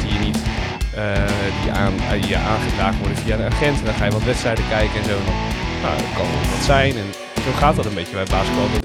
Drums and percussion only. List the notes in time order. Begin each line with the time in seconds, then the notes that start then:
0.00 kick
0.11 kick
0.23 kick
0.34 snare, ride bell
0.46 kick
0.57 kick
0.81 kick, ride bell
1.16 kick
1.28 snare, ride bell
1.63 kick
1.75 kick, ride bell
1.87 kick
1.99 kick
2.10 kick
2.23 snare, ride bell
2.34 kick
2.69 kick, ride bell
2.81 kick
2.93 kick
3.05 kick
3.17 snare, ride bell
3.28 kick
3.52 kick
3.64 ride bell
3.75 kick
3.87 kick
3.99 kick
4.11 snare, ride bell
4.22 kick
4.34 kick
4.57 kick, ride bell
4.80 kick
5.04 snare, ride bell
5.28 kick
5.51 kick, ride bell
5.63 kick
5.99 snare, ride bell
6.24 snare
6.34 floor tom
6.44 kick, crash
6.67 kick, ride
6.91 ride
7.13 ride
7.36 snare, ride
7.61 kick, ride
7.83 ride
8.06 ride
8.30 kick, ride
8.53 ride
8.75 kick, ride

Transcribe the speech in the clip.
die je niet eh, die aan, je aangedragen worden via de agent. En dan ga je wat wedstrijden kijken en zo. En dan, nou, dat kan wel eens wat zijn. En zo gaat dat een beetje bij basketbal. Dat